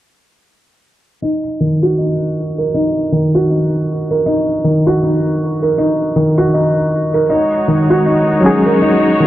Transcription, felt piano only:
1.22 1.43 D#4 medium
1.60 1.73 D#3 medium
1.83 1.92 F#4 medium
1.98 2.19 D#4 medium
2.58 2.73 A#4 medium
2.74 2.95 D#4 medium
3.12 3.25 D#3 medium
3.35 3.44 F#4 medium
3.50 3.71 D#4 medium
4.11 4.26 A#4 medium
4.26 4.47 D#4 medium
4.64 4.77 D#3 medium
4.87 4.96 F#4 medium
5.03 5.24 D#4 medium
5.62 5.77 A#4 medium
5.78 5.99 D#4 medium
6.16 6.29 D#3 medium
6.38 6.47 F#4 medium
6.54 6.75 D#4 medium
7.14 7.29 A#4 medium
7.30 7.51 D#4 medium
7.68 7.81 D#3 medium
7.90 7.99 F#4 medium
8.06 8.27 D#4 medium
8.66 8.81 A#4 medium
8.82 9.03 D#4 medium
9.20 9.27 D#3 medium

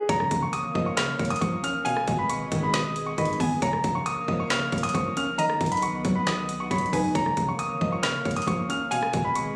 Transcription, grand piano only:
0.09 0.40 A#5 loud
0.42 0.52 C#6 medium
0.53 0.84 D#6 medium
0.86 0.96 C#6 medium
0.97 1.28 F6 medium
1.30 1.40 D#6 medium
1.41 1.60 C#6 medium
1.64 1.83 F6 medium
1.85 2.16 G#5 loud
2.19 2.28 B5 medium
2.30 2.61 C#6 medium
2.63 2.73 B5 medium
2.74 3.05 D#6 medium
3.06 3.16 C#6 medium
3.18 3.37 B5 medium
3.41 3.59 G#5 medium
3.63 3.93 A#5 medium
3.95 4.05 C#6 medium
4.06 4.37 D#6 medium
4.40 4.49 C#6 medium
4.51 4.82 F6 medium
4.83 4.93 D#6 medium
4.95 5.14 C#6 medium
5.17 5.36 F6 medium
5.38 5.69 A#5 loud
5.72 5.81 B5 medium
5.83 6.14 C#6 medium
6.15 6.25 B5 medium
6.27 6.58 D#6 medium
6.60 6.70 C#6 medium
6.71 6.90 B5 medium
6.93 7.12 G#5 medium
7.15 7.46 A#5 loud
7.48 7.58 C#6 medium
7.59 7.90 D#6 medium
7.92 8.02 C#6 medium
8.03 8.34 F6 medium
8.36 8.46 D#6 medium
8.47 8.66 C#6 medium
8.70 8.89 F6 medium
8.91 9.22 G#5 loud
9.25 9.34 B5 medium
9.36 9.55 C#6 medium

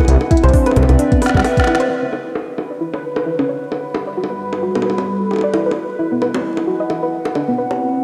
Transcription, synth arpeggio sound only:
0.31 0.42 E4 medium
0.44 0.50 C5 medium
0.54 0.65 D4 medium
0.66 0.70 B4 medium
0.99 1.04 D4 medium
1.12 1.15 B3 medium
1.22 1.29 B4 medium
1.67 1.79 E4 medium
1.80 1.86 C5 medium
1.90 1.94 E4 medium
2.03 2.06 C#4 medium
2.13 2.20 C#5 medium
2.58 2.69 F#4 medium
2.71 2.77 D5 medium
2.81 2.92 E4 medium
2.93 2.97 C#5 medium
3.26 3.31 E4 medium
3.39 3.43 C#4 medium
3.49 3.57 C#5 medium
3.94 4.06 G4 medium
4.07 4.13 D5 medium
4.17 4.29 F#4 medium
4.30 4.33 B4 medium
4.63 4.67 F#4 medium
4.75 4.79 B3 medium
4.85 4.93 B4 medium
5.31 5.42 G4 medium
5.44 5.50 D5 medium
5.54 5.65 E4 medium
5.66 5.70 B4 medium
5.99 6.04 E4 medium
6.12 6.15 B3 medium
6.22 6.29 B4 medium
6.67 6.79 F#4 medium
6.80 6.86 D#5 medium
6.90 7.01 E4 medium
7.03 7.06 B4 medium
7.35 7.40 D4 medium
7.48 7.52 B3 medium
7.58 7.66 B4 medium

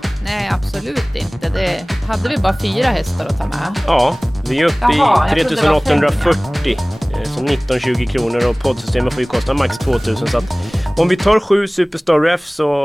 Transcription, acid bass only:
0.04 0.08 G3 medium
0.39 0.43 A#2 medium
0.50 0.57 A#2 loud
0.63 0.69 G2 medium
0.74 0.80 D3 medium
0.97 1.01 G3 medium
1.20 1.27 G2 loud
1.32 1.36 A#2 medium
1.43 1.54 G2 loud
1.56 1.62 G2 loud
1.67 1.73 D3 medium
1.90 1.94 G3 medium
2.02 2.06 G2 medium
2.13 2.27 F2 loud
2.25 2.32 A#2 medium
2.36 2.47 G2 loud
2.49 2.55 G2 loud
2.60 2.74 G2 loud
2.72 2.97 D3 loud
2.95 3.01 G3 loud
3.06 3.20 F2 loud
3.18 3.25 A#2 medium
3.29 3.36 G2 loud
3.42 3.48 G2 medium
3.53 3.67 D3 medium
3.65 3.69 G3 medium
3.76 3.80 G3 medium
4.12 4.15 A#2 medium
4.23 4.29 A#2 loud
4.35 4.41 G2 medium
4.46 4.53 D3 medium
4.69 4.73 G3 medium
4.92 4.99 G2 loud
5.05 5.08 A#2 medium
5.16 5.26 G2 loud
5.28 5.34 G2 loud
5.39 5.46 D3 medium
5.62 5.66 G3 medium
5.74 5.78 G2 medium
5.85 5.99 F2 loud
5.98 6.04 A#2 medium
6.08 6.19 G2 loud
6.21 6.27 G2 loud
6.32 6.46 G2 loud
6.44 6.69 D3 loud
6.67 6.73 G3 loud
6.78 6.92 F2 loud
6.91 6.97 A#2 medium
7.01 7.08 G2 loud
7.14 7.20 G2 medium
7.25 7.39 D3 medium
7.37 7.41 G3 medium
7.48 7.52 G3 medium
7.84 7.87 A#2 medium
7.95 8.01 A#2 loud
8.07 8.13 G2 medium
8.18 8.25 D3 medium
8.41 8.45 G3 medium
8.64 8.71 G2 loud
8.77 8.80 A#2 medium
8.88 8.98 G2 loud
9.00 9.06 G2 loud
9.11 9.18 D3 medium
9.34 9.38 G3 medium
9.46 9.50 G2 medium
9.57 9.71 F2 loud
9.70 9.76 A#2 medium
9.81 9.91 G2 loud
9.93 9.99 G2 loud
10.04 10.18 G2 loud
10.16 10.41 D3 loud
10.39 10.45 G3 loud
10.50 10.64 F2 loud
10.63 10.69 A#2 medium
10.74 10.80 G2 loud
10.86 10.92 G2 medium
10.97 11.11 D3 medium
11.09 11.13 G3 medium
11.20 11.24 G3 medium

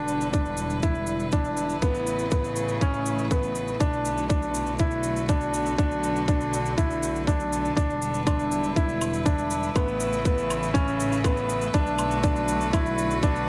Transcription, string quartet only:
0.00 1.83 D3 medium
0.00 1.83 G3 medium
0.00 0.64 F#4 medium
0.00 7.77 B4 medium
0.10 5.40 E4 medium
1.82 3.81 C#3 medium
2.04 7.78 A3 medium
3.81 9.76 D3 medium
4.17 8.57 F#4 medium
7.86 9.76 G3 medium
8.15 13.48 B4 medium
8.33 13.32 E4 medium
9.74 11.74 C#3 medium
9.85 13.48 A3 medium
11.74 13.48 D3 medium
12.08 13.48 F#4 medium

